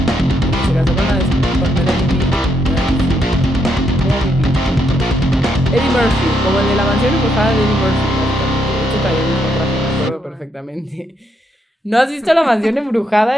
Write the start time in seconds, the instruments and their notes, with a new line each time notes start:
0.07 picked electric bass D#1, distorted electric guitar D#2 A#2, snare, crash
0.19 picked electric bass F1, distorted electric guitar F2 C3, kick
0.30 picked electric bass F1, distorted electric guitar F2 C3, kick
0.42 picked electric bass F1, distorted electric guitar F2 C3, kick
0.53 picked electric bass C2, distorted electric guitar C3 G3, kick, crash
0.64 picked electric bass F1, distorted electric guitar F2 C3, kick
0.87 picked electric bass F1, distorted electric guitar F2 C3, kick
0.97 picked electric bass F1, distorted electric guitar F2 C3, kick, crash
1.09 picked electric bass F1, distorted electric guitar F2 C3, kick
1.20 picked electric bass F1, distorted electric guitar F2 C3, kick
1.31 picked electric bass F1, distorted electric guitar F2 C3, kick
1.43 picked electric bass A#1, distorted electric guitar A#2 F3, kick, crash
1.53 picked electric bass F1, distorted electric guitar F2 C3, kick
1.65 picked electric bass F1, distorted electric guitar F2 C3, kick
1.76 picked electric bass F1, distorted electric guitar F2 C3, kick
1.87 picked electric bass D#1, distorted electric guitar D#2 A#2, snare, crash
1.98 picked electric bass F1, distorted electric guitar F2 C3, kick
2.09 picked electric bass F1, distorted electric guitar F2 C3, kick
2.20 picked electric bass F1, distorted electric guitar F2 C3, kick
2.32 picked electric bass C2, distorted electric guitar C3 G3, kick, crash
2.44 picked electric bass F1, distorted electric guitar F2 C3, kick
2.65 picked electric bass F1, distorted electric guitar F2 C3, kick
2.77 picked electric bass F1, distorted electric guitar F2 C3, kick, crash
2.88 picked electric bass F1, distorted electric guitar F2 C3, kick
2.99 picked electric bass F1, distorted electric guitar F2 C3, kick
3.10 picked electric bass F1, distorted electric guitar F2 C3, kick
3.21 picked electric bass A#1, distorted electric guitar A#2 F3, kick, crash
3.33 picked electric bass F1, distorted electric guitar F2 C3, kick
3.44 picked electric bass F1, distorted electric guitar F2 C3, kick
3.55 picked electric bass F1, distorted electric guitar F2 C3, kick
3.65 picked electric bass D#1, distorted electric guitar D#2 A#2, snare, crash
3.77 picked electric bass F1, distorted electric guitar F2 C3, kick
3.88 picked electric bass F1, distorted electric guitar F2 C3, kick
3.99 picked electric bass F1, distorted electric guitar F2 C3, kick
4.09 picked electric bass C2, distorted electric guitar C3 G3, kick, crash
4.21 picked electric bass F1, distorted electric guitar F2 C3, kick
4.43 picked electric bass F1, distorted electric guitar F2 C3, kick
4.54 picked electric bass F1, distorted electric guitar F2 C3, kick, crash
4.66 picked electric bass F1, distorted electric guitar F2 C3, kick
4.77 picked electric bass F1, distorted electric guitar F2 C3, kick
4.88 picked electric bass F1, distorted electric guitar F2 C3, kick
5.00 picked electric bass A#1, distorted electric guitar A#2 F3, kick, crash
5.11 picked electric bass F1, distorted electric guitar F2 C3, kick
5.22 picked electric bass F1, distorted electric guitar F2 C3, kick
5.32 picked electric bass F1, distorted electric guitar F2 C3, kick
5.43 picked electric bass D#1, distorted electric guitar D#2 A#2, snare, crash
5.55 picked electric bass F1, distorted electric guitar F2 C3, kick
5.66 picked electric bass F1, distorted electric guitar F2 C3, kick
5.77 picked electric bass D#1, distorted electric guitar D#2 A#2 D#3
5.89 snare
5.99 picked electric bass G#1, distorted electric guitar G#2 D#3 G#3
6.10 picked electric bass C1, distorted electric guitar C2 G2 C3, kick, crash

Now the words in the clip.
el que se casó con la con Melanie B, Melanie C, Melanie B. Eddie Murphy, como el de la mansión embrujada de Eddie Murphy, básicamente. De hecho, traía el mismo traje, me acuerdo sure. perfectamente. ¿No has visto la mansión embrujada?